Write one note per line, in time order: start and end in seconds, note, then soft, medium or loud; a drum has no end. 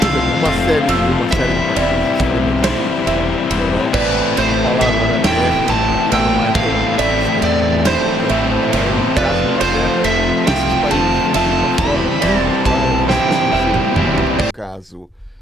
0.00 0.28 C2 loud
0.00 0.43 F3 loud
0.00 0.43 A3 loud
0.00 1.29 C4 medium
0.00 0.45 C4 loud
0.00 1.30 F4 medium
0.00 0.44 F4 loud
0.00 1.28 A4 medium
0.00 1.28 F5 loud
0.00 0.88 E6 medium
0.00 snare loud
0.00 ride loud
0.44 0.72 F1 medium
0.44 0.86 F3 medium
0.44 0.87 A3 medium
0.44 0.89 C4 medium
0.44 0.89 F4 medium
0.44 ride medium
0.88 1.15 F1 medium
0.88 1.29 F3 medium
0.88 1.30 A3 medium
0.88 1.32 C4 loud
0.88 1.30 F4 loud
0.88 1.76 E6 medium
0.88 ride medium
1.31 1.59 E1 loud
1.31 1.75 E3 loud
1.31 1.75 G3 loud
1.31 1.76 C4 loud
1.31 14.51 C4 medium
1.31 1.76 E4 loud
1.31 9.13 G4 medium
1.31 3.92 C5 medium
1.31 3.45 E5 medium
1.31 kick loud
1.31 ride loud
1.75 2.02 E1 medium
1.75 2.62 E3 medium
1.75 2.63 G3 medium
1.75 2.63 C4 loud
1.75 2.64 E4 loud
1.75 2.63 D5 medium
1.75 ride medium
2.20 2.72 B1 medium
2.20 kick medium
2.20 ride medium
2.62 3.05 E3 loud
2.62 3.06 G3 loud
2.62 3.07 C4 loud
2.62 3.07 E4 loud
2.62 3.07 C5 medium
2.62 snare loud
2.62 ride loud
3.06 3.33 E1 medium
3.06 3.49 E3 medium
3.06 3.49 G3 medium
3.06 3.50 C4 loud
3.06 3.51 E4 medium
3.06 3.94 E5 medium
3.06 ride medium
3.49 3.76 E1 medium
3.49 3.92 E3 medium
3.49 3.93 G3 medium
3.49 3.94 C4 medium
3.49 3.93 E4 medium
3.49 ride medium
3.92 4.20 A1 loud
3.92 4.36 A2 loud
3.92 4.36 E3 loud
3.92 4.37 A3 medium
3.92 4.37 C4 loud
3.92 4.38 E4 loud
3.92 11.74 A4 medium
3.92 4.38 B4 medium
3.92 4.37 D5 medium
3.92 kick loud
3.92 crash loud
4.36 4.64 A1 medium
4.36 5.22 A2 medium
4.36 5.23 E3 medium
4.36 5.24 A3 loud
4.36 5.24 C4 loud
4.36 5.25 E4 loud
4.36 5.25 C5 medium
4.36 4.83 C5 medium
4.36 ride medium
4.81 5.07 A1 medium
4.81 5.22 E5 medium
4.81 ride medium
5.23 5.51 E2 loud
5.23 5.65 A2 loud
5.23 5.67 E3 loud
5.23 5.67 A3 loud
5.23 5.68 C4 loud
5.23 5.68 E4 loud
5.23 6.11 E5 medium
5.23 5.70 G5 loud
5.23 snare loud
5.23 ride loud
5.66 5.94 A1 medium
5.66 6.09 A2 medium
5.66 6.11 E3 medium
5.66 6.12 A3 medium
5.66 6.12 C4 medium
5.66 6.12 E4 medium
5.66 6.09 A5 loud
5.66 ride medium
6.10 6.38 A1 medium
6.10 6.52 A2 medium
6.10 6.54 E3 medium
6.10 6.54 A3 loud
6.10 6.55 C4 medium
6.10 6.55 E4 medium
6.10 6.55 G5 medium
6.10 6.99 E6 medium
6.10 ride medium
6.54 6.82 A1 loud
6.54 6.96 A2 loud
6.54 6.98 E3 loud
6.54 6.98 A3 loud
6.54 6.98 C4 loud
6.54 6.99 E4 loud
6.54 6.98 F5 medium
6.54 kick loud
6.54 ride loud
6.97 7.25 A1 medium
6.97 7.84 A2 medium
6.97 7.85 E3 medium
6.97 7.85 A3 medium
6.97 7.86 C4 medium
6.97 7.87 E4 loud
6.97 7.86 D5 medium
6.97 7.39 E5 medium
6.97 ride medium
7.42 7.95 E2 medium
7.42 7.88 D5 medium
7.42 ride medium
7.85 8.28 A2 loud
7.85 8.29 E3 loud
7.85 8.29 A3 loud
7.85 8.30 C4 loud
7.85 8.31 E4 loud
7.85 8.30 C5 medium
7.85 8.80 C5 medium
7.85 snare loud
7.85 ride loud
8.29 8.56 A1 medium
8.29 8.72 A2 medium
8.29 8.73 E3 medium
8.29 8.73 A3 medium
8.29 8.74 C4 medium
8.29 8.75 E4 medium
8.29 9.17 E5 medium
8.29 ride medium
8.73 8.99 G1 medium
8.73 9.14 A2 medium
8.73 9.16 E3 medium
8.73 9.15 A3 medium
8.73 9.17 C4 loud
8.73 9.17 E4 medium
8.73 ride medium
9.16 9.43 F1 loud
9.16 9.58 F3 loud
9.16 9.59 A3 loud
9.16 9.60 C4 loud
9.16 11.76 F4 medium
9.16 9.60 F4 loud
9.16 9.58 B4 loud
9.16 9.60 D5 loud
9.16 kick loud
9.16 ride loud
9.60 9.87 F1 medium
9.60 10.45 F3 loud
9.60 10.46 A3 medium
9.60 10.47 C4 medium
9.60 10.47 F4 medium
9.60 10.47 C5 medium
9.60 10.05 C5 loud
9.60 ride medium
10.04 10.30 F1 medium
10.04 10.45 E5 loud
10.04 ride medium
10.47 10.74 C2 loud
10.47 10.89 F3 loud
10.47 10.90 A3 loud
10.47 10.91 C4 loud
10.47 10.91 F4 loud
10.47 11.33 E5 loud
10.47 10.92 G5 loud
10.47 snare loud
10.47 ride loud
10.90 11.18 F1 medium
10.90 11.33 F3 medium
10.90 11.34 A3 medium
10.90 11.35 C4 loud
10.90 11.35 F4 loud
10.90 11.31 A5 loud
10.90 ride medium
11.34 11.61 F1 medium
11.34 11.75 F3 medium
11.34 11.76 A3 medium
11.34 11.79 C4 medium
11.34 11.76 F4 loud
11.34 12.22 E5 medium
11.34 11.78 A5 loud
11.34 ride medium
11.77 12.05 E1 loud
11.77 12.20 E3 loud
11.77 12.21 G3 loud
11.77 12.22 C4 loud
11.77 12.22 E4 loud
11.77 14.38 G4 medium
11.77 14.38 C5 medium
11.77 12.39 B5 loud
11.77 kick loud
11.77 ride loud
12.21 12.49 E1 medium
12.21 13.08 E3 medium
12.21 13.09 G3 loud
12.21 13.09 C4 loud
12.21 13.10 E4 loud
12.21 13.09 D5 medium
12.21 ride medium
12.39 12.62 A5 loud
12.65 13.18 B1 medium
12.65 13.09 A5 medium
12.65 kick medium
12.65 ride medium
13.08 13.51 E3 loud
13.08 13.52 G3 loud
13.08 13.52 C4 loud
13.08 13.53 E4 loud
13.08 13.52 C5 medium
13.08 14.03 G5 loud
13.08 snare medium
13.31 snare medium
13.51 13.79 E1 medium
13.51 13.95 E3 medium
13.51 13.96 G3 medium
13.51 13.96 C4 medium
13.51 13.96 E4 medium
13.51 14.39 E5 medium
13.74 mid tom medium
13.95 14.22 E1 medium
13.95 14.38 E3 medium
13.95 14.39 G3 medium
13.95 14.39 C4 medium
13.95 14.40 E4 medium
13.95 mid tom loud
14.18 floor tom loud
14.38 14.51 A1 loud
14.38 14.51 A2 loud
14.38 14.51 E3 loud
14.38 14.51 A3 medium
14.38 14.51 C4 loud
14.38 14.51 E4 loud
14.38 14.51 G4 medium
14.38 14.51 A4 medium
14.38 14.51 C5 medium
14.38 14.51 D5 loud
14.38 14.51 G5 medium
14.38 kick loud
14.38 crash loud